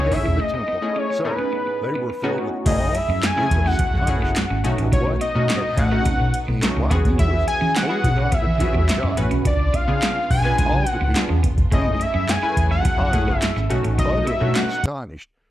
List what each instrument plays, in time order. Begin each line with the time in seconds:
Already playing: analog polysynth B3 D#4 E4 G#4, analog synth lead C#5
0.11 fingered electric bass F#1, analog polysynth A3 C#4 E4 G#4, analog synth lead E5, muted clean electric guitar stroke, kick, open hi-hat
0.26 fingered electric bass E1, clean electric guitar C#4
0.40 clean electric guitar A3, analog synth lead D#5
0.54 muted clean electric guitar stroke
0.68 clean electric guitar B3
0.82 analog polysynth A3 C#4 E4 G#4
0.96 clean electric guitar C#4, analog synth lead C#5
1.10 muted clean electric guitar stroke
1.24 analog polysynth A2 B3 C#4 D#4 G#4, analog synth lead B4
1.39 clean electric guitar C#4
1.53 clean electric guitar B3
1.67 muted clean electric guitar stroke
1.95 clean electric guitar B3
2.10 muted clean electric guitar stroke
2.23 analog polysynth A2 B3 C#4 D#4 F#4, clean electric guitar C#4
2.38 clean electric guitar B3
2.66 fingered electric bass F#1, string section F#3 A3 E4 G#4, analog polysynth A3 C#4 E4 G#4, clean electric guitar A3, analog synth lead D#5, kick, closed hi-hat, crash
2.95 analog synth lead E5, muted clean electric guitar stroke, closed hi-hat
3.09 fingered electric bass F#2, clean electric guitar C#4
3.23 analog synth lead G#5, snare, clap, closed hi-hat
3.36 analog polysynth A3 C#4 E4 G#4, clean electric guitar E4
3.51 fingered electric bass E2, muted clean electric guitar stroke, kick, closed hi-hat
3.66 clean electric guitar C#4, analog synth lead F#5
3.79 clean electric guitar B3, muted fingered electric bass stroke, kick, closed hi-hat
3.94 fingered electric bass F#2
4.07 analog polysynth A3 C#4 E4 G#4, muted clean electric guitar stroke, kick, closed hi-hat
4.22 fingered electric bass F#1, clean electric guitar B3
4.36 snare, clap, closed hi-hat
4.50 fingered electric bass G#1, clean electric guitar C#4
4.64 fingered electric bass B1, analog polysynth A3 C#4 D#4 F#4, string section A3 B3 D#4, muted clean electric guitar stroke, closed hi-hat
4.78 fingered electric bass A1, clean electric guitar C#4, closed hi-hat
4.92 fingered electric bass B1, clean electric guitar B3, analog synth lead C#5, kick, closed hi-hat
5.07 muted clean electric guitar stroke
5.21 clean electric guitar B3, analog synth lead D#5, closed hi-hat
5.35 fingered electric bass B2, analog polysynth A3 C#4 D#4 F#4
5.49 clean electric guitar C#4, snare, clap, closed hi-hat
5.64 muted clean electric guitar stroke
5.77 fingered electric bass A2, analog synth lead F#5, kick, closed hi-hat
5.91 analog polysynth A3 C#4 D#4 F#4, clean electric guitar C#4
6.05 clean electric guitar B3, muted fingered electric bass stroke, kick, closed hi-hat
6.20 fingered electric bass B2, muted clean electric guitar stroke
6.34 closed hi-hat
6.48 fingered electric bass B1, clean electric guitar B3
6.62 analog polysynth A3 C#4 D#4 F#4, muted clean electric guitar stroke, snare, clap, closed hi-hat
6.77 fingered electric bass C#2, clean electric guitar C#4
6.90 fingered electric bass E2, string section E3 C#4 G#4, analog polysynth B3 C#4 F#4 G#4, clean electric guitar B3, kick, closed hi-hat
7.05 fingered electric bass D#2, kick, closed hi-hat
7.19 fingered electric bass E2, clean electric guitar E4, analog synth lead E5, kick, closed hi-hat
7.47 analog synth lead G#5, muted clean electric guitar stroke, closed hi-hat
7.61 fingered electric bass E3, clean electric guitar C#4
7.76 analog synth lead F#5, snare, clap, closed hi-hat
7.89 analog polysynth B3 C#4 F#4 G#4, clean electric guitar E4
8.04 fingered electric bass B2, muted clean electric guitar stroke, kick, closed hi-hat
8.18 clean electric guitar C#4
8.32 clean electric guitar B3, analog synth lead E5, muted fingered electric bass stroke, kick, closed hi-hat
8.47 fingered electric bass E3
8.60 analog polysynth B3 C#4 F#4 G#4, muted clean electric guitar stroke, kick, closed hi-hat
8.74 fingered electric bass E2, clean electric guitar B3
8.89 snare, clap, closed hi-hat
9.03 fingered electric bass F#2, clean electric guitar C#4
9.17 fingered electric bass A1, analog polysynth B3 C#4 F#4 B4, muted clean electric guitar stroke, closed hi-hat
9.31 fingered electric bass B1, clean electric guitar C#4, closed hi-hat
9.45 fingered electric bass C#2, string section C#3 B3 D4 F4, clean electric guitar C#4, analog synth lead D5, kick, closed hi-hat
9.59 muted clean electric guitar stroke
9.74 clean electric guitar B3, analog synth lead F5, kick, closed hi-hat
9.88 fingered electric bass C#3, analog polysynth B3 D4 F4 G#4
10.02 clean electric guitar B3, snare, clap, closed hi-hat
10.16 muted clean electric guitar stroke
10.30 fingered electric bass B2, analog synth lead G#5, kick, open hi-hat
10.44 analog polysynth B3 D4 F4 B4, clean electric guitar C#4
10.58 clean electric guitar G#3, kick, closed hi-hat
10.72 fingered electric bass C#3, muted clean electric guitar stroke
10.87 analog synth lead F#5, closed hi-hat
11.01 fingered electric bass C#2, clean electric guitar B3
11.15 analog polysynth B3 D4 F4 G#4, muted clean electric guitar stroke, snare, clap, closed hi-hat
11.29 fingered electric bass E2, clean electric guitar C#4
11.43 fingered electric bass F#1, clean electric guitar B3, kick, closed hi-hat
11.58 fingered electric bass F1, kick, closed hi-hat
11.71 fingered electric bass F#1, string section F#3 A3 E4 G#4, clean electric guitar A3, analog polysynth A3 C#4 E4 G#4, analog synth lead D#5, kick, closed hi-hat
12.00 analog synth lead E5, muted clean electric guitar stroke, closed hi-hat
12.14 fingered electric bass F#2, clean electric guitar C#4
12.29 analog synth lead G#5, snare, clap, closed hi-hat
12.42 analog polysynth A3 C#4 E4 B4, clean electric guitar E4
12.57 fingered electric bass E2, muted clean electric guitar stroke, kick, closed hi-hat
12.71 clean electric guitar C#4, analog synth lead F#5
12.85 clean electric guitar B3, muted fingered electric bass stroke, kick, closed hi-hat
12.99 fingered electric bass F#2
13.13 analog polysynth A3 C#4 E4 G#4, muted clean electric guitar stroke, kick, closed hi-hat
13.28 fingered electric bass F#1, clean electric guitar B3
13.38 analog synth lead E5, closed hi-hat
13.42 snare, clap
13.56 fingered electric bass G#1, clean electric guitar C#4
13.70 fingered electric bass B1, analog polysynth A3 C#4 D#4 F#4, string section A3 B3 D#4, muted clean electric guitar stroke, closed hi-hat
13.84 fingered electric bass A1, clean electric guitar C#4, closed hi-hat
13.98 fingered electric bass B1, clean electric guitar B3, analog synth lead D#5, kick, closed hi-hat
14.13 muted clean electric guitar stroke
14.27 clean electric guitar B3, analog synth lead E5, closed hi-hat
14.40 fingered electric bass B2, analog polysynth A3 C#4 D#4 F#4
14.55 clean electric guitar C#4, analog synth lead F#5, snare, clap, closed hi-hat
14.69 muted clean electric guitar stroke